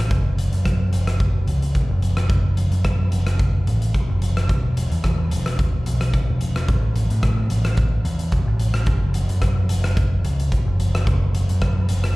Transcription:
0.11 F#1, kick, closed hi-hat
0.38 closed hi-hat
0.53 F#2, closed hi-hat
0.65 kick, cross-stick, closed hi-hat
0.92 F#1, closed hi-hat
1.07 cross-stick, closed hi-hat
1.20 kick, closed hi-hat
1.47 C#2, closed hi-hat
1.62 closed hi-hat
1.75 kick, closed hi-hat
1.90 F#1
2.02 closed hi-hat
2.17 cross-stick, closed hi-hat
2.30 F#1, kick, closed hi-hat
2.57 closed hi-hat
2.71 F#2, closed hi-hat
2.85 kick, cross-stick, closed hi-hat
3.11 F#1, closed hi-hat
3.27 cross-stick, closed hi-hat
3.39 kick, closed hi-hat
3.67 A1, closed hi-hat
3.82 closed hi-hat
3.94 kick, closed hi-hat
4.08 F#1
4.22 closed hi-hat
4.37 cross-stick, closed hi-hat
4.49 E1, kick, closed hi-hat
4.77 closed hi-hat
4.91 E2, closed hi-hat
5.04 kick, cross-stick, closed hi-hat
5.31 E1, closed hi-hat
5.46 cross-stick, closed hi-hat
5.59 kick, closed hi-hat
5.86 B1, closed hi-hat
6.01 cross-stick, closed hi-hat
6.13 kick, closed hi-hat
6.29 E1
6.41 closed hi-hat
6.56 cross-stick, closed hi-hat
6.68 A1, kick, closed hi-hat
6.96 closed hi-hat
7.10 A2, closed hi-hat
7.23 kick, cross-stick, closed hi-hat
7.50 A1, closed hi-hat
7.65 cross-stick, closed hi-hat
7.77 kick, closed hi-hat
8.05 E2, closed hi-hat
8.19 closed hi-hat
8.32 kick, closed hi-hat
8.47 A1
8.60 closed hi-hat
8.74 cross-stick, closed hi-hat
8.86 F#1, kick, closed hi-hat
9.14 closed hi-hat
9.29 F#2, closed hi-hat
9.42 kick, cross-stick, closed hi-hat
9.69 F#1, closed hi-hat
9.84 cross-stick, closed hi-hat
9.97 kick, closed hi-hat
10.24 C#2, closed hi-hat
10.40 closed hi-hat
10.52 kick, closed hi-hat
10.67 F#1
10.80 closed hi-hat
10.95 cross-stick, closed hi-hat
11.07 F#1, kick, closed hi-hat
11.35 closed hi-hat
11.49 F#2, closed hi-hat
11.62 kick, cross-stick, closed hi-hat
11.89 F#1, closed hi-hat
12.04 cross-stick, closed hi-hat

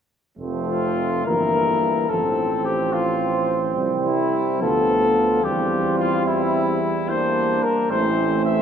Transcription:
0.38 F1 F3 A3 C4
0.67 F4
1.25 G1 E3 A#3 E4 A#4
2.09 A1 F3 C4 A4
2.65 G4
2.92 F4
3.76 C2 G3
4.05 E4
4.61 D2 F3 B3 F4 A4
5.44 E2 G3 C4 G4
5.99 F4
6.26 E4
7.09 A#3 D4 C5
7.63 A#4
7.90 A1 E3 A3 C4 C5
8.45 E5

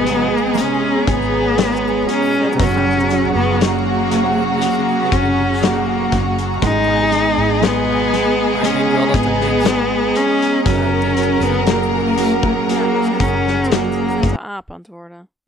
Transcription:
Already playing: G#1 G#3 B3 G#4 D#5 A#5
0.04 G#3, closed hi-hat
0.55 G#3 C#4 C#5, closed hi-hat
1.07 G#1 B3, kick, closed hi-hat
1.57 G#3, snare, closed hi-hat
2.09 C#4, closed hi-hat
2.59 F#1 F#3 C#4 F#4 F#5, kick, closed hi-hat
3.10 F#3, closed hi-hat
3.35 F#1 B3
3.61 F#3 A#3, snare, closed hi-hat
4.10 F#3, closed hi-hat
4.60 F#3 A#3, closed hi-hat
5.12 F#1 C#4, kick, closed hi-hat
5.61 F#3 A#3, snare, closed hi-hat
6.12 F#1, kick, closed hi-hat
6.38 closed hi-hat
6.61 G#1 G#3 B3 D#4 G#4 D#5 A#5, kick, closed hi-hat
7.12 G#3, closed hi-hat
7.38 G#1
7.61 G#3 B3, snare, closed hi-hat
8.14 G#3, closed hi-hat
8.63 G#3 C#4, closed hi-hat
9.14 G#1 B3, kick, closed hi-hat
9.41 snare
9.64 G#3, snare, closed hi-hat
10.15 C#4, closed hi-hat
10.42 closed hi-hat
10.65 F#1 F#3 C#4 A#4 F#5, kick, closed hi-hat
11.16 F#3, closed hi-hat
11.40 F#1 B3, closed hi-hat
11.66 F#3 A#3, snare, closed hi-hat
12.17 F#3, closed hi-hat
12.43 kick
12.67 F#3 A#3, closed hi-hat
13.20 F#1 C#4, kick, closed hi-hat
13.48 snare
13.71 F#3 A#3, snare, closed hi-hat
14.23 F#1, kick, closed hi-hat

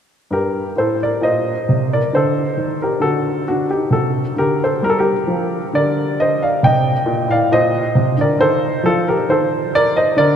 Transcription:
0.31 G2 G4 A#4
0.76 A2 A4 C5
1.03 A#4 D5
1.21 A#2 C5 D#5
1.69 C3
1.93 A#4 D5
2.13 D3 A4 C5
2.57 D#3
2.82 G4 A#4
3.00 D3 F#4 A4
3.48 D4 F#4
3.71 D#4 G4
3.90 C3 F#4 A4
4.36 D3 G4 A#4
4.64 A4 C5
4.83 G3 A#4
4.90 A4
4.99 G4 A#4
5.27 F3
5.73 D3 A#4 D5
6.20 C5 D#5
6.43 D5 F5
6.63 C3 D#5 G5
7.06 A#2
7.27 A2 F5
7.32 D5
7.52 A#2 C5 D#5
7.95 C3
8.18 D3 A#4 D5
8.39 D#3 A4 C5
8.84 F3 F4 A4
9.08 G4 A#4
9.29 D#3 A4 C5
9.75 A#4 D5
9.97 C5 D#5
10.17 D3 A#4 D5

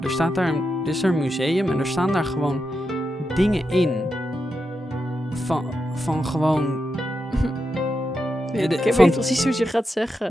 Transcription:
0.05 C3 G4
0.46 C4 E4
0.86 C3
1.09 G4
1.27 C4
1.67 C3 G4
2.09 C4 G4
2.49 C3
2.72 G4
2.89 C4 A4
3.30 B2 B4
3.70 B3 C5
4.11 B2 B4
4.33 D4
4.51 B3
4.91 B2
5.32 B3
5.72 B2
5.94 D4
6.12 C3
6.53 C3 G4
6.94 G3
6.98 B4
7.33 C3
7.55 E4
7.74 G3 C5
8.15 C3 D5
8.55 G3
8.71 D5
8.78 C5
8.97 C3
9.19 E4
9.37 F3 A4

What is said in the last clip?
Er staat daar een, er is daar een museum en er staan daar gewoon dingen in. Van, van gewoon. Ik weet van- precies wat je gaat zeggen.